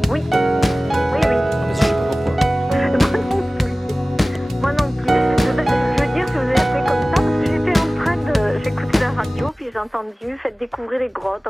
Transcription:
<<
  \new Staff \with { instrumentName = "Grand piano" } { \time 4/4 \key b \major \tempo 4 = 101 r8 <ais' fis''>4 <b' gis''>8 <gis' e''>4 <gis' e''>4 | <b' fis''>2. r4 | r8 <ais' fis''>4 <b' gis''>4. <b' fis''>8 <b' gis''>8~ | <b' gis''>4. r2 r8 | }
  \new Staff \with { instrumentName = "Grand piano" } { \time 4/4 \key b \major r8 <fis gis cis'>4. r2 | r8 <fis b cis'>8 r2. | r8 <fis b dis'>2.~ <fis b dis'>8 | <gis b dis'>4. r2 r8 | }
  \new Staff \with { instrumentName = "Tonewheel organ" } { \time 4/4 \key b \major e'1 | fis'1 | fis'1 | gis'1 | }
  \new Staff \with { instrumentName = "Tonewheel organ" } { \clef bass \time 4/4 \key b \major << { gis1 | b1~ | b1~ | b1 | } \\ { cis1~ | cis1 | dis1 | dis1 | } >> }
  \new Staff \with { instrumentName = "Fingered electric bass" } { \clef bass \time 4/4 \key b \major e,,8 e,,8 e,,8 e,,8 e,,8 e,,8 e,,8 e,,8 | fis,,8 fis,,8 fis,,8 fis,,8 fis,,8 fis,,8 fis,,8 ais,,8 | b,,8 b,,8 b,,8 b,,8 b,,8 b,,8 b,,8 fis,,8 | gis,,8 gis,,8 gis,,8 gis,,8 gis,,8 gis,,8 gis,,8 fis,,8 | }
  \new DrumStaff \with { instrumentName = "Drums" } \drummode { \time 4/4 <bd cymr>8 <cymr tomfh>8 <hc bd cymr sn>8 <cymr tomfh>8 <bd cymr>8 cymr8 <hc bd cymr sn>8 cymr16 tomfh16 | <bd cymr>8 <cymr tomfh>8 <hc bd cymr sn>8 <cymr tomfh>8 <bd cymr>8 cymr8 <hc bd cymr sn>8 cymr16 tomfh16 | <bd cymr>8 <cymr tomfh>8 <hc bd cymr sn>8 <cymr tomfh>8 <bd cymr>8 cymr8 <hc bd cymr sn>8 cymr16 tomfh16 | <bd cymr>8 <cymr tomfh>8 <hc bd cymr sn>8 <cymr tomfh>8 <bd cymr>8 cymr8 <hc bd cymr sn>8 cymr16 tomfh16 | }
>>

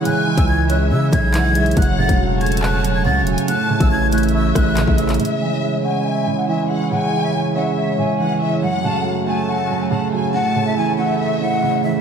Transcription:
<<
  \new Staff \with { instrumentName = "Flute" } { \time 4/4 \key cis \minor \tempo 4 = 140 fis'''8. e'''16 gis'''8 fis'''8 e'''8 gis'''4. | fis'''8 a'''8 r8 gis'''8 fis'''8. gis'''16 a'''8 r8 | fis'''8. e'''16 gis'''8 fis'''8 e'''8 fis'''4 e'''8 | e''8 gis''8 r8 fis''8 e''8. fis''16 gis''8 r8 |
fis''8. e''16 gis''8 fis''8 e''8 gis''4. | fis''8 a''8 r8 gis''8 fis''8. gis''16 a''8 r8 | fis''8. e''16 gis''8 fis''8 e''8 fis''4 e''8 | }
  \new Staff \with { instrumentName = "Violin section" } { \time 4/4 \key cis \minor gis''4. e''4. fis''8 e''8 | fis''4. a''4. fis''8 gis''8 | a''4. e''2~ e''8 | e''4. gis''4. e''8 fis''8 |
gis''4. e''4. fis''8 e''8 | fis''4. a''4. fis''8 gis''8 | a''4. e''2~ e''8 | }
  \new Staff \with { instrumentName = "Analog synth pad" } { \time 4/4 \key cis \minor << { cis''1 | cis''1~ | cis''1 | cis''1~ |
cis''1~ | cis''1~ | cis''1 | } \\ { <gis e'>1 | <a fis'>1 | <a e'>1 | <gis e'>1~ |
<gis e'>1 | <a fis'>1 | <a e'>1 | } >> }
  \new Staff \with { instrumentName = "Grand piano" } { \clef bass \time 4/4 \key cis \minor <cis e gis>8 e8 gis8 cis'4 cis8 e8 gis8 | fis,8 cis8 fis8 a4 fis,8 cis8 fis8 | a,8 cis8 e8 a4 a,8 cis8 e8 | cis8 e8 gis8 cis'4 cis8 e8 gis8 |
cis8 e8 gis8 cis'4 cis8 e8 gis8 | fis,8 cis8 fis8 a4 fis,8 cis8 fis8 | a,8 cis8 e8 a4 a,8 cis8 e8 | }
  \new Staff \with { instrumentName = "808-style bass" } { \clef bass \time 4/4 \key cis \minor r8. cis,4~ cis,16 cis8 b,,4. | fis,,8. e,,2~ e,,16 cis,16. e,,16. r16 | r8. a,,4.~ a,,16 a,,8. a,,8. | r1 |
r1 | r1 | r1 | }
  \new DrumStaff \with { instrumentName = "Drums" } \drummode { \time 4/4 hh8. <hh bd>16 r8 hh8 r8 <hh bd>8 <hc hh>8 hh16 hh32 hh32 | <hh bd>32 hh8 r32 <hh bd>16 r8 hh32 hh32 hh32 hh32 hc8 hh8 r8 hh16 hh16 | hh8. <hh bd>16 r8 hh32 hh32 hh32 hh32 r8 <hh bd ss>8 <hc hh>16 bd16 hh16 <hc hh>32 hh32 | hh32 hh8. r32 r4 r4 r4 |
r4 r4 r4 r4 | r4 r4 r4 r4 | r4 r4 r4 r4 | }
>>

